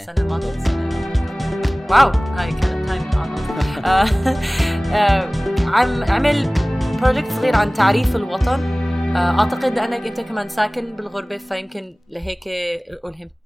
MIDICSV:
0, 0, Header, 1, 5, 480
1, 0, Start_track
1, 0, Key_signature, 1, "minor"
1, 0, Tempo, 491803
1, 165, Time_signature, 4, 2, 24, 8
1, 12523, End_track
2, 0, Start_track
2, 0, Title_t, "Grand piano"
2, 0, Program_c, 0, 0
2, 162, Note_on_c, 0, 55, 75
2, 162, Note_on_c, 0, 67, 98
2, 456, Note_off_c, 0, 55, 0
2, 457, Note_off_c, 0, 67, 0
2, 643, Note_on_c, 0, 64, 92
2, 644, Note_on_c, 0, 52, 77
2, 937, Note_off_c, 0, 64, 0
2, 938, Note_off_c, 0, 52, 0
2, 1484, Note_on_c, 0, 55, 76
2, 1484, Note_on_c, 0, 67, 93
2, 1704, Note_off_c, 0, 55, 0
2, 1704, Note_off_c, 0, 67, 0
2, 1844, Note_on_c, 0, 55, 78
2, 1844, Note_on_c, 0, 67, 88
2, 1991, Note_off_c, 0, 55, 0
2, 1991, Note_off_c, 0, 67, 0
2, 2084, Note_on_c, 0, 57, 75
2, 2085, Note_on_c, 0, 69, 99
2, 2377, Note_off_c, 0, 57, 0
2, 2378, Note_off_c, 0, 69, 0
2, 2562, Note_on_c, 0, 54, 78
2, 2562, Note_on_c, 0, 66, 96
2, 2857, Note_off_c, 0, 54, 0
2, 2857, Note_off_c, 0, 66, 0
2, 3404, Note_on_c, 0, 69, 97
2, 3405, Note_on_c, 0, 57, 79
2, 3624, Note_off_c, 0, 69, 0
2, 3625, Note_off_c, 0, 57, 0
2, 3766, Note_on_c, 0, 57, 79
2, 3766, Note_on_c, 0, 69, 91
2, 3912, Note_off_c, 0, 57, 0
2, 3912, Note_off_c, 0, 69, 0
2, 4005, Note_on_c, 0, 55, 78
2, 4006, Note_on_c, 0, 67, 98
2, 4298, Note_off_c, 0, 55, 0
2, 4299, Note_off_c, 0, 67, 0
2, 4487, Note_on_c, 0, 52, 80
2, 4488, Note_on_c, 0, 64, 95
2, 4779, Note_off_c, 0, 52, 0
2, 4779, Note_off_c, 0, 64, 0
2, 5327, Note_on_c, 0, 55, 79
2, 5327, Note_on_c, 0, 67, 96
2, 5546, Note_off_c, 0, 55, 0
2, 5546, Note_off_c, 0, 67, 0
2, 5686, Note_on_c, 0, 55, 77
2, 5686, Note_on_c, 0, 67, 93
2, 5832, Note_off_c, 0, 55, 0
2, 5832, Note_off_c, 0, 67, 0
2, 5927, Note_on_c, 0, 52, 78
2, 5927, Note_on_c, 0, 64, 102
2, 6219, Note_off_c, 0, 52, 0
2, 6219, Note_off_c, 0, 64, 0
2, 6409, Note_on_c, 0, 48, 79
2, 6410, Note_on_c, 0, 60, 97
2, 6700, Note_off_c, 0, 48, 0
2, 6700, Note_off_c, 0, 60, 0
2, 7245, Note_on_c, 0, 62, 94
2, 7246, Note_on_c, 0, 50, 77
2, 7465, Note_off_c, 0, 50, 0
2, 7465, Note_off_c, 0, 62, 0
2, 7604, Note_on_c, 0, 48, 78
2, 7606, Note_on_c, 0, 60, 90
2, 7751, Note_off_c, 0, 48, 0
2, 7752, Note_off_c, 0, 60, 0
2, 7843, Note_on_c, 0, 59, 90
2, 7978, Note_off_c, 0, 59, 0
2, 8204, Note_on_c, 0, 59, 95
2, 11459, Note_off_c, 0, 59, 0
2, 12523, End_track
3, 0, Start_track
3, 0, Title_t, "String section"
3, 0, Program_c, 1, 48
3, 166, Note_on_c, 1, 59, 75
3, 167, Note_on_c, 1, 52, 84
3, 167, Note_on_c, 1, 55, 78
3, 167, Note_on_c, 1, 67, 91
3, 2066, Note_off_c, 1, 59, 0
3, 2067, Note_off_c, 1, 52, 0
3, 2067, Note_off_c, 1, 55, 0
3, 2067, Note_off_c, 1, 67, 0
3, 2082, Note_on_c, 1, 57, 79
3, 2083, Note_on_c, 1, 50, 85
3, 2083, Note_on_c, 1, 54, 77
3, 2083, Note_on_c, 1, 66, 93
3, 3984, Note_off_c, 1, 57, 0
3, 3985, Note_off_c, 1, 50, 0
3, 3985, Note_off_c, 1, 54, 0
3, 3985, Note_off_c, 1, 66, 0
3, 4002, Note_on_c, 1, 52, 86
3, 4002, Note_on_c, 1, 55, 76
3, 4002, Note_on_c, 1, 67, 94
3, 4003, Note_on_c, 1, 59, 76
3, 5904, Note_off_c, 1, 55, 0
3, 5905, Note_off_c, 1, 59, 0
3, 5905, Note_off_c, 1, 67, 0
3, 5929, Note_on_c, 1, 60, 77
3, 5930, Note_on_c, 1, 57, 76
3, 5930, Note_on_c, 1, 69, 94
3, 7805, Note_off_c, 1, 52, 0
3, 7828, Note_off_c, 1, 57, 0
3, 7828, Note_off_c, 1, 60, 0
3, 7828, Note_off_c, 1, 69, 0
3, 7844, Note_on_c, 1, 52, 83
3, 7845, Note_on_c, 1, 67, 93
3, 7846, Note_on_c, 1, 55, 77
3, 7846, Note_on_c, 1, 59, 76
3, 11099, Note_off_c, 1, 52, 0
3, 11100, Note_off_c, 1, 67, 0
3, 11101, Note_off_c, 1, 59, 0
3, 11102, Note_off_c, 1, 55, 0
3, 12523, End_track
4, 0, Start_track
4, 0, Title_t, "Analog synth bass"
4, 0, Program_c, 2, 38
4, 166, Note_on_c, 2, 40, 100
4, 381, Note_off_c, 2, 40, 0
4, 406, Note_on_c, 2, 28, 86
4, 513, Note_off_c, 2, 28, 0
4, 526, Note_on_c, 2, 28, 81
4, 633, Note_off_c, 2, 28, 0
4, 651, Note_on_c, 2, 40, 100
4, 863, Note_off_c, 2, 40, 0
4, 884, Note_on_c, 2, 28, 96
4, 992, Note_off_c, 2, 28, 0
4, 1119, Note_on_c, 2, 40, 101
4, 1230, Note_off_c, 2, 40, 0
4, 1364, Note_on_c, 2, 28, 94
4, 1472, Note_off_c, 2, 28, 0
4, 1607, Note_on_c, 2, 40, 101
4, 1714, Note_off_c, 2, 40, 0
4, 1845, Note_on_c, 2, 28, 87
4, 1953, Note_off_c, 2, 28, 0
4, 1965, Note_on_c, 2, 28, 83
4, 2073, Note_off_c, 2, 28, 0
4, 2086, Note_on_c, 2, 38, 100
4, 2301, Note_off_c, 2, 38, 0
4, 2324, Note_on_c, 2, 26, 87
4, 2432, Note_off_c, 2, 26, 0
4, 2444, Note_on_c, 2, 26, 81
4, 2552, Note_off_c, 2, 26, 0
4, 2563, Note_on_c, 2, 38, 99
4, 2780, Note_off_c, 2, 38, 0
4, 2805, Note_on_c, 2, 26, 98
4, 2913, Note_off_c, 2, 26, 0
4, 3051, Note_on_c, 2, 38, 92
4, 3156, Note_off_c, 2, 38, 0
4, 3284, Note_on_c, 2, 26, 94
4, 3392, Note_off_c, 2, 26, 0
4, 3526, Note_on_c, 2, 38, 100
4, 3633, Note_off_c, 2, 38, 0
4, 3766, Note_on_c, 2, 26, 90
4, 3873, Note_off_c, 2, 26, 0
4, 3886, Note_on_c, 2, 26, 90
4, 3993, Note_off_c, 2, 26, 0
4, 4015, Note_on_c, 2, 40, 99
4, 4225, Note_off_c, 2, 40, 0
4, 4246, Note_on_c, 2, 28, 86
4, 4353, Note_off_c, 2, 28, 0
4, 4367, Note_on_c, 2, 28, 81
4, 4474, Note_off_c, 2, 28, 0
4, 4483, Note_on_c, 2, 40, 101
4, 4700, Note_off_c, 2, 40, 0
4, 4726, Note_on_c, 2, 28, 98
4, 4833, Note_off_c, 2, 28, 0
4, 4966, Note_on_c, 2, 40, 101
4, 5073, Note_off_c, 2, 40, 0
4, 5206, Note_on_c, 2, 28, 93
4, 5313, Note_off_c, 2, 28, 0
4, 5446, Note_on_c, 2, 40, 102
4, 5553, Note_off_c, 2, 40, 0
4, 5684, Note_on_c, 2, 28, 89
4, 5792, Note_off_c, 2, 28, 0
4, 5805, Note_on_c, 2, 28, 83
4, 5913, Note_off_c, 2, 28, 0
4, 5934, Note_on_c, 2, 33, 101
4, 6145, Note_off_c, 2, 33, 0
4, 6165, Note_on_c, 2, 45, 88
4, 6273, Note_off_c, 2, 45, 0
4, 6287, Note_on_c, 2, 45, 83
4, 6393, Note_off_c, 2, 45, 0
4, 6410, Note_on_c, 2, 33, 97
4, 6623, Note_off_c, 2, 33, 0
4, 6646, Note_on_c, 2, 45, 99
4, 6753, Note_off_c, 2, 45, 0
4, 6883, Note_on_c, 2, 33, 90
4, 6992, Note_off_c, 2, 33, 0
4, 7123, Note_on_c, 2, 45, 97
4, 7231, Note_off_c, 2, 45, 0
4, 7361, Note_on_c, 2, 33, 99
4, 7471, Note_off_c, 2, 33, 0
4, 7605, Note_on_c, 2, 45, 92
4, 7713, Note_off_c, 2, 45, 0
4, 7723, Note_on_c, 2, 45, 90
4, 7832, Note_off_c, 2, 45, 0
4, 7850, Note_on_c, 2, 40, 98
4, 7981, Note_off_c, 2, 40, 0
4, 8208, Note_on_c, 2, 40, 95
4, 9248, Note_off_c, 2, 40, 0
4, 12523, End_track
5, 0, Start_track
5, 0, Title_t, "Drums"
5, 164, Note_on_c, 9, 42, 83
5, 165, Note_on_c, 9, 36, 116
5, 262, Note_off_c, 9, 42, 0
5, 263, Note_off_c, 9, 36, 0
5, 285, Note_on_c, 9, 38, 38
5, 285, Note_on_c, 9, 42, 38
5, 383, Note_off_c, 9, 38, 0
5, 383, Note_off_c, 9, 42, 0
5, 405, Note_on_c, 9, 46, 105
5, 502, Note_off_c, 9, 46, 0
5, 526, Note_on_c, 9, 42, 55
5, 624, Note_off_c, 9, 42, 0
5, 645, Note_on_c, 9, 38, 125
5, 645, Note_on_c, 9, 39, 107
5, 645, Note_on_c, 9, 42, 86
5, 651, Note_on_c, 9, 36, 125
5, 743, Note_off_c, 9, 38, 0
5, 743, Note_off_c, 9, 39, 0
5, 743, Note_off_c, 9, 42, 0
5, 748, Note_off_c, 9, 36, 0
5, 886, Note_on_c, 9, 46, 108
5, 984, Note_off_c, 9, 46, 0
5, 1004, Note_on_c, 9, 42, 56
5, 1102, Note_off_c, 9, 42, 0
5, 1119, Note_on_c, 9, 36, 119
5, 1126, Note_on_c, 9, 42, 83
5, 1217, Note_off_c, 9, 36, 0
5, 1223, Note_off_c, 9, 42, 0
5, 1245, Note_on_c, 9, 42, 40
5, 1343, Note_off_c, 9, 42, 0
5, 1364, Note_on_c, 9, 46, 105
5, 1364, Note_on_c, 9, 63, 78
5, 1462, Note_off_c, 9, 46, 0
5, 1462, Note_off_c, 9, 63, 0
5, 1485, Note_on_c, 9, 42, 55
5, 1583, Note_off_c, 9, 42, 0
5, 1606, Note_on_c, 9, 36, 119
5, 1606, Note_on_c, 9, 38, 117
5, 1606, Note_on_c, 9, 39, 106
5, 1606, Note_on_c, 9, 42, 85
5, 1703, Note_off_c, 9, 38, 0
5, 1703, Note_off_c, 9, 39, 0
5, 1703, Note_off_c, 9, 42, 0
5, 1704, Note_off_c, 9, 36, 0
5, 1725, Note_on_c, 9, 63, 60
5, 1823, Note_off_c, 9, 63, 0
5, 1845, Note_on_c, 9, 46, 104
5, 1942, Note_off_c, 9, 46, 0
5, 1966, Note_on_c, 9, 42, 55
5, 1966, Note_on_c, 9, 63, 60
5, 2064, Note_off_c, 9, 42, 0
5, 2064, Note_off_c, 9, 63, 0
5, 2085, Note_on_c, 9, 42, 77
5, 2086, Note_on_c, 9, 36, 127
5, 2183, Note_off_c, 9, 36, 0
5, 2183, Note_off_c, 9, 42, 0
5, 2205, Note_on_c, 9, 42, 38
5, 2303, Note_off_c, 9, 42, 0
5, 2325, Note_on_c, 9, 46, 100
5, 2423, Note_off_c, 9, 46, 0
5, 2446, Note_on_c, 9, 42, 54
5, 2446, Note_on_c, 9, 63, 77
5, 2544, Note_off_c, 9, 42, 0
5, 2544, Note_off_c, 9, 63, 0
5, 2564, Note_on_c, 9, 36, 121
5, 2566, Note_on_c, 9, 38, 127
5, 2566, Note_on_c, 9, 39, 112
5, 2566, Note_on_c, 9, 42, 82
5, 2662, Note_off_c, 9, 36, 0
5, 2663, Note_off_c, 9, 38, 0
5, 2663, Note_off_c, 9, 39, 0
5, 2663, Note_off_c, 9, 42, 0
5, 2804, Note_on_c, 9, 36, 64
5, 2805, Note_on_c, 9, 46, 100
5, 2901, Note_off_c, 9, 36, 0
5, 2903, Note_off_c, 9, 46, 0
5, 2927, Note_on_c, 9, 42, 54
5, 2927, Note_on_c, 9, 63, 61
5, 3024, Note_off_c, 9, 42, 0
5, 3024, Note_off_c, 9, 63, 0
5, 3045, Note_on_c, 9, 42, 84
5, 3050, Note_on_c, 9, 36, 127
5, 3143, Note_off_c, 9, 42, 0
5, 3147, Note_off_c, 9, 36, 0
5, 3166, Note_on_c, 9, 42, 40
5, 3166, Note_on_c, 9, 63, 76
5, 3263, Note_off_c, 9, 42, 0
5, 3263, Note_off_c, 9, 63, 0
5, 3286, Note_on_c, 9, 38, 39
5, 3286, Note_on_c, 9, 46, 102
5, 3384, Note_off_c, 9, 38, 0
5, 3384, Note_off_c, 9, 46, 0
5, 3406, Note_on_c, 9, 42, 53
5, 3504, Note_off_c, 9, 42, 0
5, 3526, Note_on_c, 9, 36, 127
5, 3526, Note_on_c, 9, 38, 124
5, 3526, Note_on_c, 9, 39, 106
5, 3526, Note_on_c, 9, 42, 81
5, 3623, Note_off_c, 9, 36, 0
5, 3624, Note_off_c, 9, 38, 0
5, 3624, Note_off_c, 9, 39, 0
5, 3624, Note_off_c, 9, 42, 0
5, 3646, Note_on_c, 9, 63, 57
5, 3744, Note_off_c, 9, 63, 0
5, 3767, Note_on_c, 9, 46, 102
5, 3864, Note_off_c, 9, 46, 0
5, 3886, Note_on_c, 9, 42, 57
5, 3983, Note_off_c, 9, 42, 0
5, 4007, Note_on_c, 9, 42, 77
5, 4014, Note_on_c, 9, 36, 118
5, 4105, Note_off_c, 9, 42, 0
5, 4112, Note_off_c, 9, 36, 0
5, 4127, Note_on_c, 9, 38, 39
5, 4127, Note_on_c, 9, 42, 36
5, 4224, Note_off_c, 9, 38, 0
5, 4224, Note_off_c, 9, 42, 0
5, 4247, Note_on_c, 9, 46, 100
5, 4344, Note_off_c, 9, 46, 0
5, 4368, Note_on_c, 9, 42, 53
5, 4466, Note_off_c, 9, 42, 0
5, 4483, Note_on_c, 9, 36, 127
5, 4487, Note_on_c, 9, 38, 127
5, 4487, Note_on_c, 9, 39, 108
5, 4487, Note_on_c, 9, 42, 80
5, 4581, Note_off_c, 9, 36, 0
5, 4584, Note_off_c, 9, 38, 0
5, 4584, Note_off_c, 9, 39, 0
5, 4584, Note_off_c, 9, 42, 0
5, 4727, Note_on_c, 9, 46, 100
5, 4825, Note_off_c, 9, 46, 0
5, 4847, Note_on_c, 9, 42, 54
5, 4944, Note_off_c, 9, 42, 0
5, 4965, Note_on_c, 9, 36, 124
5, 4967, Note_on_c, 9, 42, 80
5, 5063, Note_off_c, 9, 36, 0
5, 5065, Note_off_c, 9, 42, 0
5, 5087, Note_on_c, 9, 42, 38
5, 5185, Note_off_c, 9, 42, 0
5, 5206, Note_on_c, 9, 46, 104
5, 5206, Note_on_c, 9, 63, 80
5, 5304, Note_off_c, 9, 46, 0
5, 5304, Note_off_c, 9, 63, 0
5, 5327, Note_on_c, 9, 42, 53
5, 5425, Note_off_c, 9, 42, 0
5, 5445, Note_on_c, 9, 36, 127
5, 5447, Note_on_c, 9, 38, 126
5, 5447, Note_on_c, 9, 39, 108
5, 5447, Note_on_c, 9, 42, 76
5, 5543, Note_off_c, 9, 36, 0
5, 5544, Note_off_c, 9, 38, 0
5, 5544, Note_off_c, 9, 39, 0
5, 5544, Note_off_c, 9, 42, 0
5, 5566, Note_on_c, 9, 63, 59
5, 5664, Note_off_c, 9, 63, 0
5, 5686, Note_on_c, 9, 46, 105
5, 5784, Note_off_c, 9, 46, 0
5, 5807, Note_on_c, 9, 42, 53
5, 5807, Note_on_c, 9, 63, 64
5, 5904, Note_off_c, 9, 42, 0
5, 5904, Note_off_c, 9, 63, 0
5, 5926, Note_on_c, 9, 42, 76
5, 5934, Note_on_c, 9, 36, 127
5, 6023, Note_off_c, 9, 42, 0
5, 6031, Note_off_c, 9, 36, 0
5, 6046, Note_on_c, 9, 42, 34
5, 6144, Note_off_c, 9, 42, 0
5, 6166, Note_on_c, 9, 46, 101
5, 6263, Note_off_c, 9, 46, 0
5, 6286, Note_on_c, 9, 42, 54
5, 6286, Note_on_c, 9, 63, 83
5, 6384, Note_off_c, 9, 42, 0
5, 6384, Note_off_c, 9, 63, 0
5, 6406, Note_on_c, 9, 38, 126
5, 6406, Note_on_c, 9, 39, 104
5, 6406, Note_on_c, 9, 42, 78
5, 6410, Note_on_c, 9, 36, 127
5, 6504, Note_off_c, 9, 38, 0
5, 6504, Note_off_c, 9, 39, 0
5, 6504, Note_off_c, 9, 42, 0
5, 6508, Note_off_c, 9, 36, 0
5, 6645, Note_on_c, 9, 36, 68
5, 6645, Note_on_c, 9, 46, 107
5, 6743, Note_off_c, 9, 36, 0
5, 6743, Note_off_c, 9, 46, 0
5, 6766, Note_on_c, 9, 42, 51
5, 6766, Note_on_c, 9, 63, 63
5, 6863, Note_off_c, 9, 42, 0
5, 6863, Note_off_c, 9, 63, 0
5, 6883, Note_on_c, 9, 36, 126
5, 6885, Note_on_c, 9, 42, 78
5, 6980, Note_off_c, 9, 36, 0
5, 6983, Note_off_c, 9, 42, 0
5, 7005, Note_on_c, 9, 42, 37
5, 7005, Note_on_c, 9, 63, 83
5, 7102, Note_off_c, 9, 42, 0
5, 7102, Note_off_c, 9, 63, 0
5, 7125, Note_on_c, 9, 38, 39
5, 7125, Note_on_c, 9, 46, 104
5, 7222, Note_off_c, 9, 38, 0
5, 7222, Note_off_c, 9, 46, 0
5, 7246, Note_on_c, 9, 42, 50
5, 7343, Note_off_c, 9, 42, 0
5, 7360, Note_on_c, 9, 36, 122
5, 7366, Note_on_c, 9, 38, 126
5, 7366, Note_on_c, 9, 39, 101
5, 7366, Note_on_c, 9, 42, 78
5, 7458, Note_off_c, 9, 36, 0
5, 7463, Note_off_c, 9, 38, 0
5, 7463, Note_off_c, 9, 39, 0
5, 7463, Note_off_c, 9, 42, 0
5, 7485, Note_on_c, 9, 63, 63
5, 7583, Note_off_c, 9, 63, 0
5, 7604, Note_on_c, 9, 46, 104
5, 7702, Note_off_c, 9, 46, 0
5, 7724, Note_on_c, 9, 42, 51
5, 7822, Note_off_c, 9, 42, 0
5, 7843, Note_on_c, 9, 38, 86
5, 7848, Note_on_c, 9, 36, 110
5, 7941, Note_off_c, 9, 38, 0
5, 7946, Note_off_c, 9, 36, 0
5, 8204, Note_on_c, 9, 49, 91
5, 8208, Note_on_c, 9, 36, 115
5, 8302, Note_off_c, 9, 49, 0
5, 8306, Note_off_c, 9, 36, 0
5, 12523, End_track
0, 0, End_of_file